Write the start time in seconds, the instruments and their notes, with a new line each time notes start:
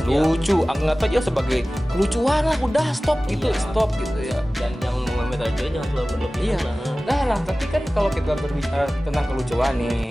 Already playing: analog synth pad E3 B3 D4 G4, analog polysynth D4 E4 G4 B4 D5
0.00 analog synth bass E2
0.24 analog synth bass E3, digital synth lead D5, kick, closed hi-hat
0.37 analog synth bass E3
0.50 analog synth bass E2, digital synth lead E5, snare, clap, closed hi-hat
0.75 analog synth bass E3, digital synth lead D5, kick, closed hi-hat
1.00 analog synth bass B1, analog synth pad A3 D4, analog polysynth D4 F#4 A4 B4 D5, digital synth lead F#5, kick, closed hi-hat
1.26 analog synth bass B2, closed hi-hat
1.38 analog synth bass B2, analog polysynth D4 F#4 A4 B4 D5, digital synth lead E5, kick
1.51 analog synth bass B1, digital synth lead D5, snare, clap, closed hi-hat
1.64 analog polysynth D4 F#4 A4 B4 D5
1.77 analog synth bass B2, kick, closed hi-hat
1.89 digital synth lead E5
2.02 analog synth bass B1, closed hi-hat
2.27 analog synth bass B2, digital synth lead D5, kick, closed hi-hat
2.40 analog synth bass B2
2.53 analog synth bass B1, snare, clap, closed hi-hat
2.78 analog synth bass B2, closed hi-hat
3.04 analog synth bass A1, analog synth pad G3, analog polysynth D4 E4 G4 A4 D5, digital synth lead F#5, kick, closed hi-hat
3.29 analog synth bass A2, closed hi-hat
3.42 analog synth bass A2, analog polysynth D4 E4 G4 A4 D5, digital synth lead E5, kick
3.54 analog synth bass A1, digital synth lead D5, snare, clap, closed hi-hat
3.80 analog synth bass A2, kick, closed hi-hat
3.92 analog polysynth D4 E4 G4 A4 B4, digital synth lead E5, closed hi-hat
4.05 analog synth bass A1, closed hi-hat
4.31 analog synth bass A2, digital synth lead D5, kick, closed hi-hat
4.44 analog synth bass A2
4.56 analog synth bass A1, digital synth lead E5, snare, clap, closed hi-hat
4.82 analog synth bass A2, digital synth lead D5, kick, open hi-hat
5.07 analog synth bass D2, analog synth pad D3 F#4 C#5, clean electric guitar A3 C#4 F#4 A4, analog polysynth C#4 D4 F#4 A4 C#5, digital synth lead F#5, kick, closed hi-hat
5.20 muted clean electric guitar stroke
5.32 analog synth bass D3, muted clean electric guitar stroke, closed hi-hat
5.45 analog synth bass D3, clean electric guitar A3 C#4 F#4 A4, analog polysynth C#4 D4 F#4 A4 C#5, digital synth lead E5, kick
5.58 analog synth bass D2, digital synth lead D5, snare, clap, closed hi-hat
5.70 analog polysynth C#4 D4 F#4 A4 C#5, muted clean electric guitar stroke
5.83 analog synth bass D3, clean electric guitar A3 C#4 F#4 A4, kick, closed hi-hat
5.96 digital synth lead E5, muted clean electric guitar stroke
6.08 analog synth bass D2, muted clean electric guitar stroke, closed hi-hat
6.21 clean electric guitar A3 C#4 F#4 A4
6.34 analog synth bass D3, clean electric guitar A3 C#4 F#4 A4, digital synth lead D5, kick, closed hi-hat
6.47 analog synth bass D3, muted clean electric guitar stroke
6.59 analog synth bass D2, clean electric guitar A3 C#4 F#4 A4, snare, clap, closed hi-hat
6.72 muted clean electric guitar stroke
6.85 analog synth bass D3, muted clean electric guitar stroke, closed hi-hat
6.97 clean electric guitar A3 C#4 F#4 A4
7.10 analog synth bass E2, analog synth pad E3 B3 D4 G4, clean electric guitar B3 D4 G4 B4, analog polysynth D4 E4 G4 B4 D5, digital synth lead F#5, kick, closed hi-hat
7.36 analog synth bass E3, muted clean electric guitar stroke, closed hi-hat
7.48 analog synth bass E3, clean electric guitar B3 D4 G4 B4, analog polysynth D4 E4 G4 B4 C#5, digital synth lead E5, kick
7.61 analog synth bass E2, digital synth lead D5, muted clean electric guitar stroke, snare, clap, closed hi-hat
7.73 clean electric guitar B3 D4 G4 B4
7.86 analog synth bass E3, muted clean electric guitar stroke, kick, closed hi-hat
7.99 analog polysynth D4 E4 G4 B4 D5, digital synth lead E5, muted clean electric guitar stroke
8.12 analog synth bass E2, kick, closed hi-hat
8.25 muted clean electric guitar stroke
8.37 analog synth bass E3, clean electric guitar B3 D4 G4 B4, digital synth lead D5, kick, closed hi-hat
8.50 analog synth bass E3, muted clean electric guitar stroke
8.63 analog synth bass E2, digital synth lead E5, muted clean electric guitar stroke, snare, clap, closed hi-hat
8.75 clean electric guitar B3 D4 G4 B4
8.88 analog synth bass E3, clean electric guitar B3 D4 G4 B4, digital synth lead D5, kick, closed hi-hat
9.01 muted clean electric guitar stroke
9.13 analog synth bass B1, clean electric guitar A3 D4 F#4 B4, analog synth pad A3, analog polysynth D4 F#4 A4 B4 D5, digital synth lead F#5, kick, closed hi-hat
9.26 muted clean electric guitar stroke
9.39 analog synth bass B2, muted clean electric guitar stroke, closed hi-hat
9.51 analog synth bass B2, clean electric guitar A3 D4 F#4 B4, analog polysynth D4 F#4 A4 B4 D5, digital synth lead E5, kick
9.65 analog synth bass B1, digital synth lead D5, snare, clap, closed hi-hat
9.77 analog polysynth D4 F#4 A4 B4 D5, muted clean electric guitar stroke
9.90 analog synth bass B2, clean electric guitar A3 D4 F#4 B4, kick, closed hi-hat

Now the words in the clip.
Iya. lucu anggap aja sebagai kelucuan lah udah stop gitu Iya. stop gitu ya Dan yang mengomentar juga jangan terlalu berlebihan Iya, lah. nah, nah tapi kan kalau kita berbicara tentang kelucuan nih,